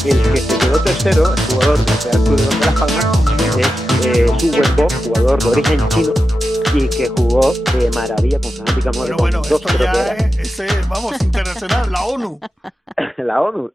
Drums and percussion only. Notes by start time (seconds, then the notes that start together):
0.10 kick, closed hi-hat, ride, maracas
0.24 closed hi-hat, mid tom, maracas
0.36 closed hi-hat, open hi-hat, ride
0.49 closed hi-hat, maracas
0.61 kick, snare, clap, closed hi-hat, ride, maracas
0.74 closed hi-hat, high woodblock, maracas
0.87 snare, closed hi-hat, open hi-hat, ride
1.00 closed hi-hat, mid tom, maracas
1.12 kick, closed hi-hat, ride, maracas
1.25 closed hi-hat, high woodblock, maracas
1.37 snare, closed hi-hat, open hi-hat, ride
1.50 snare, closed hi-hat, mid tom, maracas
1.62 kick, snare, clap, closed hi-hat, ride, maracas
1.75 snare, closed hi-hat, maracas
1.87 snare, closed hi-hat, open hi-hat, ride
2.01 closed hi-hat, maracas
2.12 kick, closed hi-hat, ride, maracas
2.25 closed hi-hat, mid tom, maracas
2.38 snare, closed hi-hat, open hi-hat, ride
2.50 snare, clap, closed hi-hat, maracas
2.62 kick, snare, clap, closed hi-hat, ride, maracas
2.76 snare, closed hi-hat, high woodblock, maracas
2.88 snare, closed hi-hat, open hi-hat, ride
3.01 closed hi-hat, mid tom, maracas
3.13 kick, closed hi-hat, ride, maracas
3.26 closed hi-hat, high woodblock, maracas
3.39 snare, closed hi-hat, open hi-hat, ride
3.52 closed hi-hat, mid tom, maracas
3.63 snare, clap, closed hi-hat, ride, maracas
3.77 snare, closed hi-hat, maracas
3.89 snare, closed hi-hat, mid tom, open hi-hat, ride, high woodblock
4.02 closed hi-hat, maracas
4.14 kick, closed hi-hat, maracas
4.28 closed hi-hat, maracas
4.39 closed hi-hat, open hi-hat, maracas
4.53 closed hi-hat, maracas
4.64 kick, snare, clap, closed hi-hat, maracas
4.78 closed hi-hat, maracas
4.89 closed hi-hat, open hi-hat, maracas
5.03 closed hi-hat, maracas
5.15 kick, closed hi-hat, maracas
5.27 closed hi-hat, maracas
5.40 closed hi-hat, open hi-hat, maracas
5.53 snare, closed hi-hat, maracas
5.65 kick, snare, clap, closed hi-hat, maracas
5.79 snare, closed hi-hat, maracas
5.91 closed hi-hat, open hi-hat, maracas
6.04 closed hi-hat, maracas
6.16 kick, closed hi-hat, maracas
6.29 closed hi-hat, maracas
6.41 snare, closed hi-hat, open hi-hat, maracas
6.54 closed hi-hat, maracas
6.66 kick, snare, clap, closed hi-hat, maracas
6.79 snare, closed hi-hat, maracas
6.92 closed hi-hat, open hi-hat, maracas
7.05 closed hi-hat, maracas
7.17 kick, closed hi-hat, maracas
7.30 closed hi-hat, maracas
7.42 snare, closed hi-hat, open hi-hat, maracas
7.55 closed hi-hat, maracas
7.67 kick, snare, clap, closed hi-hat, maracas
7.80 snare, closed hi-hat, maracas
7.93 closed hi-hat, open hi-hat, maracas
8.06 closed hi-hat, maracas
8.18 kick, closed hi-hat
8.31 closed hi-hat
8.43 open hi-hat
8.56 closed hi-hat
8.68 kick, clap, closed hi-hat
8.81 closed hi-hat
8.93 open hi-hat
9.06 closed hi-hat
9.19 kick, closed hi-hat
9.32 closed hi-hat
9.44 open hi-hat
9.57 closed hi-hat
9.68 kick, clap, closed hi-hat
9.82 closed hi-hat
9.94 open hi-hat
10.07 closed hi-hat
10.19 kick, closed hi-hat
10.32 closed hi-hat
10.45 open hi-hat
10.58 closed hi-hat
10.69 kick, clap, closed hi-hat
10.83 closed hi-hat
10.95 open hi-hat
11.08 closed hi-hat
11.20 kick, closed hi-hat
11.33 closed hi-hat
11.45 open hi-hat
11.59 closed hi-hat
11.70 kick, clap, closed hi-hat
11.84 closed hi-hat
11.96 open hi-hat
12.09 closed hi-hat